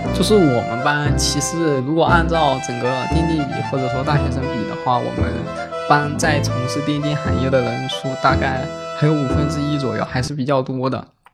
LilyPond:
<<
  \new Staff \with { instrumentName = "Bandoneon" } { \time 4/4 \key a \minor \tempo 4 = 116 d''8 f''4 e''8 c''4. r8 | e''8 g''4 a''4 f''16 g''16 a''16 f''8 d''16 | e''8 b'4 d''4 e''16 f''16 e''8. r16 | c''8 d''4 e''4 g''8. d''16 e''8~ |
e''8 e''2. r8 | }
  \new Staff \with { instrumentName = "Violin section" } { \time 4/4 \key a \minor b'8 d''4 c''8 g'4. r8 | c''8 e''4 f''4 d''16 e''16 f''16 d''8 b'16 | b'8 e'4 b'4 c''16 d''16 b'8. r16 | a'8 b'4 c''4 e''8. b'16 b'8~ |
b'8 b'2. r8 | }
  \new Staff \with { instrumentName = "Grand piano" } { \clef bass \time 4/4 \key a \minor <b,, b, f b d' g'>8 r4. <c, c e c' d' g'>8 r4. | <c, c f c' e' a'>8 r4. <d, d f a d' a'>8 r4 r32 cis,32 d,32 dis,32 | <e, e a b a'>8 r4. <e, e gis b gis'>8 r4 r32 fis,,32 g,,32 gis,,32 | <a,, a, e b c' a'>8 r4. <f, f a c' a'>8 r4. |
<e, e gis b gis'>8 r4. <e, e a c' g'>8 r4 r32 d,32 dis,32 r32 | }
  \new Staff \with { instrumentName = "Double bass" } { \clef bass \time 4/4 \key a \minor b,,8 r4. c,8 r4. | c,8 r4. d,8 r4 d,8 | e,8 r4. e,8 r4 g,,8 | a,,8 r4. f,8 r4. |
e,8 r4. e,8 r4 dis,8 | }
>>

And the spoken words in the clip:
就是我们班，其实如果按照整个电竞比或者说大学生比的话，我们班在从事电竞行业的人数大概还有五分之一左右，还是比较多的。